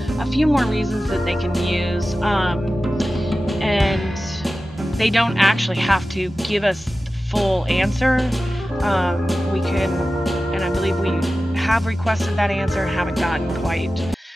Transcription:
0.08 tonewheel organ A#1, hollow-body jazz guitar G#3 C4 D4, kick, open hi-hat
0.57 tonewheel organ F4, snare, closed hi-hat
0.89 tonewheel organ A#1, open hi-hat
0.94 tonewheel organ G#4
1.05 tonewheel organ F1 A#4, kick, open hi-hat
1.09 tonewheel organ D4 F4
1.43 tonewheel organ G#4
1.54 snare, closed hi-hat
1.59 tonewheel organ G#3 D4 F4
2.02 tonewheel organ A#1 F3, kick, open hi-hat
2.06 tonewheel organ G#3 D4
2.51 mid tom
2.67 mid tom
2.84 hollow-body jazz guitar G#3 C4 D4, mid tom
2.99 tonewheel organ F1, snare
3.15 mid tom
3.32 mid tom
3.47 tonewheel organ D2, snare
3.80 hollow-body jazz guitar D#3 G3 C#4 F4, kick, crash
3.96 tonewheel organ D#2, kick
4.44 snare, closed hi-hat
4.77 hollow-body jazz guitar D#3 G3 C#4 F4, open hi-hat
4.93 tonewheel organ A#2, kick, open hi-hat
5.28 hollow-body jazz guitar D#3 G3 C#4 F4
5.42 snare, closed hi-hat
5.75 hollow-body jazz guitar D#3 G3 C#4 F4, open hi-hat
5.90 tonewheel organ D#2, kick, open hi-hat
6.38 snare, closed hi-hat
6.71 open hi-hat
6.87 tonewheel organ A#1, kick, open hi-hat
7.35 snare, closed hi-hat
7.68 hollow-body jazz guitar G#3 C4 D4, open hi-hat
7.83 tonewheel organ A#1, kick, open hi-hat
8.17 snare
8.32 snare, closed hi-hat
8.39 tonewheel organ F4
8.59 tonewheel organ G4
8.65 tonewheel organ A#1
8.69 tonewheel organ C4 D4 G#4
8.80 tonewheel organ F2, kick, open hi-hat
9.07 tonewheel organ F4
9.18 tonewheel organ C4 D4 G#4
9.29 snare, closed hi-hat
9.62 tonewheel organ D4 F4 A#4, open hi-hat
9.77 tonewheel organ D2, kick, open hi-hat
10.25 snare, closed hi-hat
10.59 open hi-hat
10.74 tonewheel organ F2, kick, open hi-hat
11.08 hollow-body jazz guitar G#3 C4 D4
11.22 snare, closed hi-hat
11.56 open hi-hat
11.71 tonewheel organ F2, kick, open hi-hat
12.05 snare
12.19 tonewheel organ G#4, snare, closed hi-hat
12.52 tonewheel organ C3
12.58 tonewheel organ A4
12.68 tonewheel organ C2 D#4 A4 C5, kick, open hi-hat
13.05 tonewheel organ A4
13.16 tonewheel organ C4, snare, closed hi-hat
13.20 tonewheel organ A3 F4
13.49 hollow-body jazz guitar F3 A3 D#4 G4, open hi-hat
13.64 tonewheel organ F2, kick, open hi-hat
13.98 snare

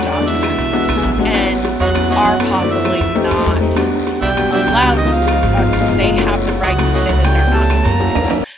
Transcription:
Already playing: upright bass E2, upright piano A3 C#4 D4
0.00 upright piano F#4
0.12 trombone D3, harmonica D5, high bongo, long guiro, maracas
0.19 upright piano G#3 B3 D4 F#4
0.28 trombone E3, harmonica E5
0.43 high bongo, high timbale, short guiro, claves, maracas
0.58 upright bass B1, high bongo, high timbale, short guiro, maracas
0.72 upright piano G#3 B3 D4 F#4, high bongo, long guiro, maracas
0.88 upright bass B1, high bongo, high timbale, claves, maracas
0.95 upright piano G#3 B3 D4 G#4
1.03 upright bass A1, high bongo, low bongo, short guiro, maracas
1.18 upright piano G#3 B3 D4 F#4, high bongo, short guiro, maracas
1.33 upright piano B3 C#4 E4 F#4, high bongo, high timbale, long guiro, claves, maracas
1.50 maracas
1.65 high bongo, high timbale, short guiro, maracas
1.80 upright bass E2, trombone F#3, harmonica C#5 D#5 F#5, high timbale, short guiro, maracas
1.94 upright piano B3 C#4 E4 F#4, high bongo, high timbale, long guiro, claves, maracas
2.09 trombone F#3, upright piano B3 C#4 E4 F#4, harmonica C#5 D#5 F#5, maracas
2.24 upright bass F#2, high bongo, low bongo, high timbale, short guiro, maracas
2.39 upright piano B3 C#4 E4 A4, high timbale, short guiro, claves, maracas
2.54 trombone D3, harmonica D5, high bongo, long guiro, maracas
2.62 upright piano A3 C4 E4 F#4
2.70 trombone E3, harmonica E5, maracas
2.84 high bongo, high timbale, short guiro, claves, maracas
3.00 upright bass F2, high bongo, high timbale, short guiro, maracas
3.15 upright piano A3 C4 D#4 G4, high bongo, long guiro, maracas
3.31 upright bass F2, high bongo, high timbale, claves
3.37 upright piano A3 C4 D#4 G4
3.46 upright bass E2, high bongo, low bongo, low timbale, short guiro, maracas
3.60 upright piano A3 C4 D#4 G4, high bongo, short guiro, maracas
3.75 upright piano G3 B3 D4 F#4, high bongo, high timbale, long guiro, claves, maracas
4.07 high bongo, high timbale, short guiro, maracas
4.21 upright bass B1, trombone G3, harmonica D5 E5 G5, high timbale, short guiro, maracas
4.37 upright piano G3 B3 D4 F#4, high bongo, high timbale, long guiro, claves, maracas
4.52 upright piano G3 B3 D4 F#4, trombone G3, harmonica D5 E5 G5
4.67 upright bass C#2, high bongo, low bongo, high timbale, short guiro, maracas
4.82 upright piano G3 B3 D4 F#4, high timbale, short guiro, claves, maracas
4.97 trombone D#3, harmonica D#5, high bongo, long guiro, maracas
5.04 upright piano G#3 B3 D#4 F4
5.13 trombone F3, harmonica F5
5.27 high bongo, high timbale, short guiro, claves, maracas
5.42 upright bass G#1, high bongo, high timbale, short guiro, maracas
5.57 upright piano G#3 B3 D#4 F4, high bongo, long guiro, maracas
5.73 upright bass G#1, high bongo, high timbale, claves, maracas
5.80 upright piano G#3 B3 D#4 F4
5.88 upright bass F#1, high bongo, low bongo, short guiro, maracas
6.01 upright piano G#3 B3 D#4 F4, high bongo, short guiro, maracas
6.17 upright piano A3 C#4 E4 F#4, high bongo, high timbale, long guiro, claves, maracas
6.34 maracas
6.48 high bongo, high timbale, short guiro, maracas
6.63 upright bass C#2, trombone F#3, harmonica C#5 D#5 F#5, high timbale, short guiro, maracas
6.78 upright piano A3 C#4 E4 F#4, high bongo, high timbale, long guiro, claves, maracas
6.93 trombone F#3, upright piano A3 C#4 E4 F#4, harmonica C#5 D#5 F#5, maracas
7.09 upright bass C#2, high bongo, low bongo, high timbale, short guiro, maracas
7.24 trombone G3, upright piano A3 C#4 E4 F#4, harmonica G5, high timbale, short guiro, claves, maracas
7.39 high bongo, long guiro, maracas
7.46 upright piano B3 C#4 E4 G4
7.55 trombone A3, harmonica A5, maracas
7.70 high bongo, high timbale, short guiro, claves, maracas
7.85 upright bass F#2, trombone A#3, harmonica A#5, high bongo, high timbale, short guiro, maracas
7.99 upright piano A#3 C#4 E4 F#4, high bongo, long guiro, maracas
8.15 upright bass E2, low bongo, high timbale, claves, maracas
8.22 upright piano A#3 C#4 E4 F#4
8.31 low bongo, high timbale, short guiro, maracas

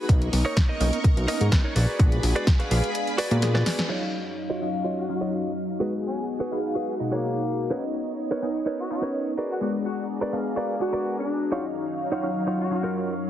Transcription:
0.09 analog synth bass B1, analog polysynth A#3 B3 C#4 D#4, string machine A#4 D#5 C#6, kick, closed hi-hat
0.22 closed hi-hat
0.33 analog synth bass B1, open hi-hat
0.45 clean electric guitar D#4 A#4 C#5
0.57 kick, snare, closed hi-hat
0.68 clean electric guitar D#4 A#4 D#5
0.80 analog synth bass B1, analog polysynth A#3 B3 C#4 D#4, open hi-hat
0.93 closed hi-hat
1.04 analog synth bass B1, kick, closed hi-hat
1.17 analog synth bass B1, closed hi-hat
1.28 analog polysynth A#3 B3 C#4 D#4, clean electric guitar D#4 A#4 D#5, open hi-hat
1.41 analog synth bass G#2, closed hi-hat
1.52 analog synth bass B1, kick, snare, closed hi-hat
1.64 clean electric guitar D#4 A#4 C#5
1.75 analog synth bass A#1, clean electric guitar F#4 G#4 B4 D5, string machine G#4 D5 B5, open hi-hat
1.99 analog synth bass A#1, analog polysynth G#3 B3 D4 F#4, kick, closed hi-hat
2.12 closed hi-hat
2.23 analog synth bass A#1, open hi-hat
2.35 clean electric guitar F#4 G#4 B4 D5, closed hi-hat
2.47 kick, snare, closed hi-hat
2.59 clean electric guitar F#4 G#4 B4 F5, closed hi-hat
2.71 analog synth bass A#1, analog polysynth G#3 B3 D4 F5, open hi-hat
2.84 closed hi-hat
2.95 closed hi-hat
3.07 closed hi-hat
3.18 clean electric guitar F#4 G#4 B4 D5, open hi-hat
3.31 analog synth bass A#2, analog polysynth G#3 B3 D4 F#4, closed hi-hat
3.42 analog polysynth G#3 B3 D4 G#4, snare, closed hi-hat
3.55 clean electric guitar F#4 G#4 B4 D5, snare
3.66 snare, open hi-hat
3.79 snare, closed hi-hat
3.89 analog polysynth F#3 C#4 D#4 F5, string machine F#3 D#5 F5 C#6, clean electric guitar F4 F#4 C#5 D#5, crash
4.13 muted clean electric guitar stroke
4.50 clean electric guitar F4 F#4 C#5 D#5
4.61 analog polysynth F#3 C#4 D#4 F5
4.84 clean electric guitar F4 F#4 C#5 D#5
4.98 horn section F#4
5.09 analog polysynth F#3 C#4 D#4 F5, horn section F#4
5.21 clean electric guitar F4 F#4 C#5 D#5
5.80 analog polysynth G#3 B3 D#4 F#4, clean electric guitar F#4 G#4 B4, string machine F#4 G#4
6.04 horn section C#4, muted clean electric guitar stroke
6.40 clean electric guitar F#4 G#4 B4
6.52 analog polysynth G#3 B3 D#4 F5
6.75 clean electric guitar F#4 G#4 B4
6.99 analog polysynth B2 G#3 D#4 F#4
7.12 horn section A#3, clean electric guitar F#4 G#4 C#5
7.70 analog polysynth B3 C#4 D#4, clean electric guitar D#4 A#4 B4 C#5, string machine C#5 D#5
7.95 muted clean electric guitar stroke
8.31 clean electric guitar D#4 A#4 B4 C#5
8.42 analog polysynth B3 C#4 D#4
8.66 clean electric guitar D#4 A#4 B4 C#5
8.79 horn section F#4
8.90 analog polysynth B3 C#4 D#4, horn section F#4
9.02 clean electric guitar D#4 A#4 B4 C#5
9.37 clean electric guitar F#4 G#4 A#4 B4 D5, string machine G#4 D5 A#5
9.50 horn section F#4
9.61 analog polysynth G#3 B3 D4 F#4, horn section F#4
9.85 horn section F#4, muted clean electric guitar stroke
10.21 clean electric guitar F#4 G#4 A#4 B4 D5
10.32 analog polysynth G#3 B3 D4 F5
10.56 clean electric guitar F#4 G#4 A#4 B4 D5
10.79 analog polysynth G#3 B3 D4 F#4, horn section F#4
10.93 clean electric guitar F#4 G#4 A#4 B4 D5
11.17 horn section D4
11.51 analog polysynth F#3 C#4 D#4 F5, string machine F#3 D#4 C#5 F5, clean electric guitar D#4 F4 F#4 C#5
11.76 muted clean electric guitar stroke
12.12 clean electric guitar D#4 F4 F#4 C#5
12.23 analog polysynth F#3 C#4 D#4 F5
12.47 clean electric guitar D#4 F4 F#4 C#5
12.60 horn section F#4
12.70 analog polysynth F#3 C#4 D#4 F5, horn section F#4
12.83 clean electric guitar D#4 F4 F#4 A#4

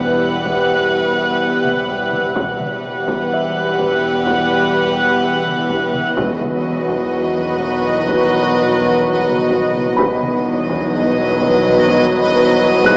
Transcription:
Already playing: double bass section E1, cello section E2, synth drone E2, trombone section E3 G3, french horn section B3 G4, violin section G4 B4, ambient pad B4 E5 F#5, viola section F#5
0.46 taiko
1.65 taiko mid
1.88 taiko
2.13 taiko mid
2.35 double bass section E1, synth drone E2, cello section E2, trombone section E3 G3, french horn section B3 G4, violin section G4 B4, ambient pad B4 E5 F#5, viola section F#5, taiko
2.60 taiko mid
3.08 taiko
3.33 felt piano E5
3.79 taiko
4.27 taiko
5.46 taiko mid
5.70 taiko
5.94 taiko mid
6.17 double bass section E1, cello section E2, timpani E2, synth drone E2, trombone section D#3 F#3, french horn section B3 F#4, viola section F#4, violin section B4 D#5, ambient pad B4 D#5 F#5, taiko
6.41 taiko mid
6.89 taiko
7.60 taiko
8.08 taiko
9.27 taiko mid
9.50 taiko
9.74 taiko mid
9.96 double bass section E1, cello section E2, synth drone E2, trombone section D#3 F#3, viola section F#3, french horn section B3 D#4, violin section B4 D#5, ambient pad B4 D#5 F#5, felt piano B5, taiko
10.22 taiko mid
10.69 taiko
11.41 taiko
11.88 taiko
12.84 felt piano G4 F#6, taiko low-mid

